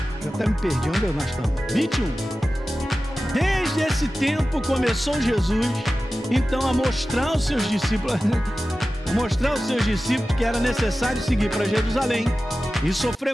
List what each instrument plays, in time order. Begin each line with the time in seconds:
Already playing: clean electric guitar C#4 F#4 G#4, tine electric piano C#4 D#4 F#4 G#4 C#5, violin section C#4 B5
0.10 high conga, cabasa, maracas
0.21 analog synth bass G#2, cabasa
0.33 analog synth bass G#2, muted clean electric guitar stroke, cabasa, maracas
0.45 analog synth bass E2, tine electric piano E3 D#4 F#4 G#4 B4, violin section C#4 B5, clean electric guitar D#4 F#4 G#4, kick, cabasa, maracas
0.58 closed hi-hat, cabasa
0.70 analog synth bass E1, open hi-hat, cabasa
0.83 horn section F#4, closed hi-hat, cabasa, maracas
0.95 analog synth bass E2, horn section F#4, kick, clap, cabasa
1.08 closed hi-hat, cabasa
1.19 analog synth bass E1, clean electric guitar D#4 F#4 G#4, open hi-hat, high conga, low conga, cabasa
1.32 closed hi-hat, cabasa
1.43 analog synth bass A1, tine electric piano A3 C#4 E4 G#4 B4, kick, cabasa
1.56 clean electric guitar C#4 G#4 B4, closed hi-hat, low conga, cabasa, maracas
1.69 analog synth bass A2, open hi-hat, cabasa
1.81 closed hi-hat, cabasa, maracas
1.93 analog synth bass A1, clean electric guitar C#4 G#4 B4, kick, clap, cabasa
2.06 closed hi-hat, cabasa
2.18 analog synth bass A2, horn section E4, open hi-hat, cabasa
2.30 analog synth bass A2, muted clean electric guitar stroke, closed hi-hat, cabasa, maracas
2.42 analog synth bass D#2, tine electric piano C#4 D#4 F4 G4 C5, clean electric guitar C#4 F4 G4 C5, kick, cabasa, maracas
2.55 closed hi-hat, cabasa, maracas
2.67 analog synth bass D#1, open hi-hat, cabasa
2.80 horn section C#4, closed hi-hat, cabasa, maracas
2.91 analog synth bass D#2, kick, clap, cabasa
3.04 closed hi-hat, cabasa
3.16 analog synth bass D#1, clean electric guitar C#4 F4 G4 D#5, open hi-hat, high conga, low conga, cabasa
3.29 closed hi-hat, cabasa, maracas
3.40 analog synth bass G#1, tine electric piano C#4 D#4 F#4 G#4 C#5, kick, cabasa, maracas
3.53 clean electric guitar C#4 F#4 G#4, closed hi-hat, low conga, cabasa, maracas
3.65 analog synth bass G#2, clap, open hi-hat, cabasa
3.78 closed hi-hat, cabasa, maracas
3.90 analog synth bass G#1, clean electric guitar C#4 F#4 B4, kick, clap, cabasa
4.03 closed hi-hat, high conga, cabasa, maracas
4.15 analog synth bass G#2, open hi-hat, cabasa
4.27 analog synth bass G#2, muted clean electric guitar stroke, closed hi-hat, cabasa, maracas
4.39 analog synth bass E2, tine electric piano E3 D#4 F#4 G#4 B4, clean electric guitar D#4 F#4 G#4, kick, cabasa, maracas
4.52 closed hi-hat, cabasa, maracas
4.64 analog synth bass E1, open hi-hat, cabasa
4.76 horn section F#4, closed hi-hat, cabasa, maracas
4.88 analog synth bass E2, horn section F#4, kick, clap, cabasa
5.01 closed hi-hat, cabasa
5.12 analog synth bass E1, clean electric guitar D#4 F#4 G#4, open hi-hat, high conga, low conga, cabasa
5.25 closed hi-hat, cabasa, maracas
5.37 analog synth bass A1, tine electric piano A3 C#4 E4 G#4 B4, kick, cabasa, maracas
5.50 clean electric guitar C#4 G#4 B4, closed hi-hat, low conga, cabasa, maracas
5.62 analog synth bass A2, open hi-hat, cabasa
5.75 closed hi-hat, cabasa, maracas
5.86 analog synth bass A1, clean electric guitar C#4 G#4 B4, horn section E4, kick, clap, cabasa
6.00 closed hi-hat, cabasa
6.11 analog synth bass A2, open hi-hat, cabasa
6.23 analog synth bass A2, muted clean electric guitar stroke, closed hi-hat, cabasa, maracas
6.35 analog synth bass D#2, tine electric piano C#4 D#4 F4 G4 C5, clean electric guitar C#4 F4 G4 C5, kick, cabasa, maracas
6.49 closed hi-hat, cabasa, maracas
6.61 analog synth bass D#1, horn section D#4, open hi-hat, cabasa
6.73 closed hi-hat, cabasa, maracas
6.85 analog synth bass D#2, kick, clap, cabasa
6.98 closed hi-hat, cabasa, maracas
7.09 analog synth bass D#1, clean electric guitar C#4 F4 G4 C5, open hi-hat, high conga, low conga, cabasa
7.22 closed hi-hat, cabasa, maracas
7.33 analog synth bass G#1, tine electric piano C#4 D#4 F#4 G#4 C#5, kick, cabasa, maracas
7.46 clean electric guitar C#4 F#4 G#4, closed hi-hat, low conga, cabasa, maracas
7.59 analog synth bass G#2, clap, open hi-hat, cabasa
7.71 analog synth bass G#1, closed hi-hat, cabasa, maracas
7.83 analog synth bass G#1, clean electric guitar C#4 F#4 G#4, kick, clap, cabasa
7.96 closed hi-hat, high conga, cabasa, maracas
8.08 analog synth bass G#2, open hi-hat, cabasa
8.20 analog synth bass G#2, muted clean electric guitar stroke, closed hi-hat, cabasa, maracas
8.32 analog synth bass E2, tine electric piano E3 D#4 F#4 G#4 B4, clean electric guitar D#4 F#4 G#4, violin section D#5 D#6, kick, cabasa, maracas
8.45 closed hi-hat, cabasa, maracas
8.58 analog synth bass E1, open hi-hat, cabasa
8.70 horn section F#4, closed hi-hat, cabasa, maracas
8.82 analog synth bass E2, horn section F#4, kick, clap, cabasa
8.94 closed hi-hat, cabasa, maracas
9.06 analog synth bass E1, clean electric guitar D#4 F#4 G#4, open hi-hat, high conga, low conga, cabasa
9.19 closed hi-hat, cabasa, maracas
9.31 analog synth bass A1, tine electric piano A3 C#4 E4 G#4 B4, kick, cabasa, maracas
9.43 clean electric guitar C#4 G#4 B4, closed hi-hat, low conga, cabasa, maracas
9.56 analog synth bass A2, cross-stick, open hi-hat, cabasa
9.68 closed hi-hat, cabasa, maracas
9.80 analog synth bass A1, clean electric guitar C#4 G#4 B4, kick, clap, cabasa
9.93 closed hi-hat, cabasa
10.05 analog synth bass A2, horn section E4, open hi-hat, cabasa
10.17 analog synth bass A2, muted clean electric guitar stroke, closed hi-hat, cabasa, maracas
10.29 analog synth bass D#2, clean electric guitar C#4 F4 G4 C5, tine electric piano C#4 D#4 F4 G4 C5, kick, cabasa, maracas
10.42 closed hi-hat, cabasa, maracas
10.54 analog synth bass D#1, open hi-hat, cabasa
10.67 horn section C#4, closed hi-hat, cabasa, maracas
10.78 analog synth bass D#2, kick, clap, cabasa
10.91 closed hi-hat, cabasa, maracas
11.03 analog synth bass D#1, clean electric guitar C#4 F4 G4 D#5, open hi-hat, high conga, low conga, cabasa
11.16 closed hi-hat, cabasa, maracas
11.27 analog synth bass G#1, tine electric piano C#4 D#4 F#4 G#4 C#5, kick, cabasa, maracas
11.40 clean electric guitar C#4 F#4 G#4, closed hi-hat, low conga, cabasa, maracas
11.52 analog synth bass G#2, cross-stick, clap, open hi-hat, cabasa
11.65 closed hi-hat, cabasa, maracas
11.77 analog synth bass G#1, clean electric guitar C#4 F#4 G#4, kick, clap, cabasa
11.90 closed hi-hat, high conga, cabasa, maracas
12.02 analog synth bass G#2, open hi-hat, cabasa
12.14 analog synth bass G#2, muted clean electric guitar stroke, closed hi-hat, cabasa, maracas
12.25 analog synth bass E2, tine electric piano E3 D#4 F#4 G#4 B4, clean electric guitar D#4 F#4 G#4, kick, cabasa, maracas
12.39 closed hi-hat, cabasa, maracas
12.51 analog synth bass E1, open hi-hat, cabasa
12.63 horn section F#4, closed hi-hat, cabasa, maracas
12.75 analog synth bass E2, horn section F#4, kick, clap, cabasa
12.87 closed hi-hat, cabasa, maracas
13.00 analog synth bass E1, clean electric guitar D#4 F#4 G#4, open hi-hat, high conga, low conga, cabasa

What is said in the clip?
já até me perdi, onde nós estamos? 21. Desde esse tempo começou Jesus, então, a mostrar aos seus discípulos, a mostrar aos seus discípulos que era necessário seguir para Jerusalém e sofrer